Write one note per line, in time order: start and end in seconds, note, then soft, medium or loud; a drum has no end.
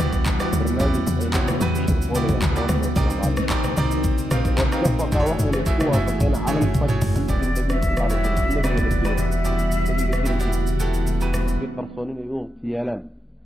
0.00 0.49 D2 medium
0.00 2.92 E3 medium
0.00 2.92 G3 medium
0.00 0.40 B3 loud
0.00 0.78 D4 medium
0.00 0.40 E4 medium
0.00 0.40 F#4 medium
0.00 0.40 G4 medium
0.00 0.41 D5 loud
0.00 2.98 E5 loud
0.00 2.92 F#5 medium
0.13 kick loud
0.13 shaker medium
0.26 kick medium
0.26 clap loud
0.26 high conga medium
0.26 shaker medium
0.40 0.72 B3 medium
0.40 0.72 E4 medium
0.40 0.72 F#4 medium
0.40 0.72 G4 medium
0.40 0.72 D5 loud
0.40 cross-stick medium
0.40 shaker medium
0.53 0.78 D2 medium
0.53 high conga medium
0.53 shaker loud
0.67 shaker medium
0.80 1.05 E2 loud
0.80 2.94 C#3 medium
0.80 1.23 B3 loud
0.80 1.24 E4 medium
0.80 1.24 F#4 medium
0.80 1.24 G4 medium
0.80 1.24 D5 loud
0.80 kick loud
0.80 low conga medium
0.80 shaker medium
0.94 shaker medium
1.07 1.57 E2 loud
1.07 high conga medium
1.07 shaker medium
1.21 shaker medium
1.34 1.56 B3 medium
1.34 1.56 E4 medium
1.34 1.56 F#4 medium
1.34 1.56 G4 medium
1.34 1.56 C#5 medium
1.34 kick loud
1.34 clap loud
1.34 shaker medium
1.48 cross-stick loud
1.48 high conga medium
1.48 shaker medium
1.61 1.86 E2 loud
1.61 2.04 B3 loud
1.61 2.05 E4 medium
1.61 2.05 F#4 medium
1.61 2.05 G4 medium
1.61 2.05 B4 loud
1.61 low conga medium
1.61 shaker medium
1.75 shaker medium
1.88 2.26 D2 loud
1.88 kick loud
1.88 shaker medium
2.02 high conga medium
2.02 shaker medium
2.15 2.47 B3 medium
2.15 2.48 E4 medium
2.15 2.48 F#4 medium
2.15 2.48 G4 medium
2.15 2.48 D5 loud
2.15 high conga medium
2.15 shaker medium
2.29 2.41 B1 medium
2.29 kick loud
2.29 shaker medium
2.42 2.67 D2 loud
2.42 kick medium
2.42 clap loud
2.42 high conga medium
2.42 shaker medium
2.56 2.88 B3 medium
2.56 2.88 E4 medium
2.56 2.88 F#4 medium
2.56 2.89 G4 medium
2.56 2.89 D5 loud
2.56 shaker medium
2.69 2.94 D2 medium
2.69 cross-stick loud
2.69 high conga medium
2.69 shaker loud
2.83 shaker medium
2.96 3.21 C2 loud
2.96 5.10 D#3 medium
2.96 5.10 A#3 medium
2.96 3.40 C4 loud
2.96 5.10 C4 medium
2.96 3.40 D#4 medium
2.96 5.10 D#4 medium
2.96 3.40 G4 medium
2.96 3.40 A#4 medium
2.96 3.40 D5 loud
2.96 kick loud
2.96 low conga medium
2.96 shaker medium
3.10 shaker medium
3.23 3.73 C2 medium
3.23 high conga medium
3.23 shaker medium
3.37 cross-stick loud
3.37 shaker medium
3.50 3.72 C4 medium
3.50 3.72 D#4 medium
3.50 3.72 G4 medium
3.50 3.72 A#4 medium
3.50 3.72 D5 medium
3.50 kick loud
3.50 clap loud
3.50 shaker medium
3.64 cross-stick medium
3.64 high conga medium
3.64 shaker medium
3.77 4.27 C2 loud
3.77 4.21 C4 loud
3.77 4.21 D#4 medium
3.77 4.21 G4 medium
3.77 4.21 A#4 medium
3.77 4.21 D5 loud
3.77 low conga medium
3.77 shaker medium
3.91 shaker medium
4.04 kick loud
4.04 shaker medium
4.18 high conga medium
4.18 shaker medium
4.31 4.81 A#1 loud
4.31 4.64 C4 loud
4.31 4.64 D#4 medium
4.31 4.64 G4 medium
4.31 4.64 A#4 medium
4.31 4.64 F5 loud
4.31 cross-stick loud
4.31 high conga medium
4.31 shaker medium
4.45 kick loud
4.45 shaker soft
4.58 kick medium
4.58 clap loud
4.58 high conga medium
4.58 shaker medium
4.72 5.04 C4 medium
4.72 5.05 D#4 medium
4.72 5.05 G4 medium
4.72 5.05 A#4 medium
4.72 5.05 F5 loud
4.72 cross-stick medium
4.72 shaker medium
4.85 5.10 A#1 loud
4.85 high conga medium
4.85 shaker medium
4.99 shaker medium
5.12 5.37 F#1 loud
5.12 7.26 E3 medium
5.12 5.56 A3 loud
5.12 7.26 A3 medium
5.12 5.56 E4 medium
5.12 7.26 F#4 medium
5.12 5.56 F#4 medium
5.12 7.26 G#4 medium
5.12 5.56 G#4 medium
5.12 5.19 C5 medium
5.12 kick loud
5.12 low conga medium
5.12 shaker medium
5.20 5.60 C#5 loud
5.26 shaker medium
5.39 5.89 F#1 loud
5.39 high conga medium
5.39 shaker medium
5.53 cross-stick loud
5.53 shaker medium
5.66 5.88 A3 medium
5.66 5.88 E4 medium
5.66 5.88 F#4 medium
5.66 5.88 G#4 medium
5.66 5.89 E5 loud
5.66 kick loud
5.66 shaker medium
5.80 cross-stick loud
5.80 high conga medium
5.80 shaker medium
5.93 6.18 F#1 loud
5.93 6.37 A3 loud
5.93 6.37 E4 medium
5.93 6.37 F#4 medium
5.93 6.37 G#4 medium
5.93 6.38 E5 loud
5.93 low conga medium
5.93 shaker medium
6.08 shaker medium
6.20 6.58 G1 loud
6.20 kick loud
6.20 high tom medium
6.20 shaker medium
6.34 high conga medium
6.34 shaker medium
6.47 6.80 A3 loud
6.47 6.80 E4 medium
6.47 6.80 F#4 medium
6.47 6.80 G#4 medium
6.47 6.80 C#5 loud
6.47 mid tom medium
6.47 high conga medium
6.47 shaker medium
6.61 6.73 F#1 medium
6.61 shaker medium
6.74 kick medium
6.74 mid tom loud
6.74 high conga medium
6.74 shaker medium
6.88 7.00 G1 medium
6.88 7.21 A3 medium
6.88 7.21 E4 medium
6.88 7.21 F#4 medium
6.88 7.21 G#4 medium
6.88 7.21 C#5 loud
6.88 mid tom medium
6.88 shaker medium
7.01 7.14 G1 loud
7.01 floor tom loud
7.01 open hi-hat medium
7.01 high conga medium
7.01 low conga medium
7.01 shaker medium
7.16 7.28 F#1 medium
7.16 floor tom loud
7.16 shaker medium
7.28 11.57 E1 medium
7.28 11.57 E3 medium
7.28 11.57 G3 medium
7.28 7.94 B3 medium
7.28 9.43 D4 medium
7.28 7.94 E4 medium
7.28 7.94 F#4 medium
7.28 7.94 G4 medium
7.28 7.94 D5 medium
7.28 7.67 D5 loud
7.28 11.57 F#5 medium
7.28 kick loud
7.28 low conga medium
7.28 shaker medium
7.43 shaker medium
7.55 high conga medium
7.55 shaker medium
7.70 8.07 E5 loud
7.70 cross-stick medium
7.70 shaker medium
7.83 kick medium
7.83 shaker medium
7.96 cross-stick medium
7.96 high conga medium
7.96 shaker medium
8.09 8.21 B3 medium
8.09 8.21 E4 medium
8.09 8.21 F#4 medium
8.09 8.21 G4 medium
8.09 8.21 C#5 medium
8.09 8.66 E5 loud
8.09 low conga medium
8.09 shaker medium
8.23 8.56 B3 medium
8.23 8.56 E4 medium
8.23 8.56 F#4 medium
8.23 8.56 G4 medium
8.23 8.56 D5 medium
8.23 shaker soft
8.37 kick loud
8.37 shaker medium
8.51 high conga medium
8.51 shaker medium
8.63 8.96 B3 medium
8.63 8.96 E4 medium
8.63 8.96 F#4 medium
8.63 8.97 G4 medium
8.63 8.97 B4 medium
8.63 9.20 D5 loud
8.63 cross-stick medium
8.63 high conga medium
8.63 shaker medium
8.78 kick medium
8.78 shaker soft
8.91 kick medium
8.91 high conga medium
8.91 shaker medium
9.04 9.37 B3 medium
9.04 9.37 E4 medium
9.04 9.37 F#4 medium
9.04 9.37 G4 medium
9.04 9.37 B4 medium
9.04 cross-stick medium
9.04 shaker soft
9.18 11.07 E5 loud
9.18 high conga medium
9.18 low conga medium
9.18 shaker medium
9.32 shaker medium
9.44 11.59 C#3 medium
9.44 10.10 B3 medium
9.44 10.10 E4 medium
9.44 10.10 F#4 medium
9.44 10.10 G4 medium
9.44 10.10 D5 medium
9.44 low conga medium
9.44 shaker medium
9.59 shaker soft
9.72 high conga medium
9.72 shaker medium
9.86 shaker medium
9.99 shaker medium
10.13 cross-stick medium
10.13 high conga medium
10.13 shaker medium
10.25 10.37 B3 medium
10.25 10.37 E4 medium
10.25 10.37 F#4 medium
10.25 10.37 G4 medium
10.25 10.37 E5 loud
10.25 low conga medium
10.25 shaker medium
10.39 10.72 B3 medium
10.39 10.72 E4 medium
10.39 10.72 F#4 medium
10.39 10.72 G4 medium
10.39 10.72 D5 medium
10.39 shaker soft
10.53 shaker medium
10.67 high conga soft
10.67 shaker medium
10.79 11.12 B3 medium
10.79 11.12 E4 medium
10.79 11.13 F#4 medium
10.79 11.13 G4 medium
10.79 11.13 A4 loud
10.79 high conga medium
10.79 shaker medium
10.94 shaker soft
11.07 high conga medium
11.07 shaker medium
11.21 11.53 B3 medium
11.21 11.53 E4 medium
11.21 11.53 F#4 medium
11.21 11.53 G4 medium
11.21 11.54 B4 medium
11.21 shaker soft
11.34 cross-stick medium
11.34 high conga medium
11.34 low conga medium
11.34 shaker medium
11.48 shaker soft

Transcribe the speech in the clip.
barnaamij ay nebiga ku shirqoolayaan salawatullahi wasalaamu caleyh waitafaqa waxayna isku waafaqeen cala alfatki binnabiy sal lla alay slam in nebiga la dilo nebiga dilkiisa si qarsoon inay u iqhtiyaalaan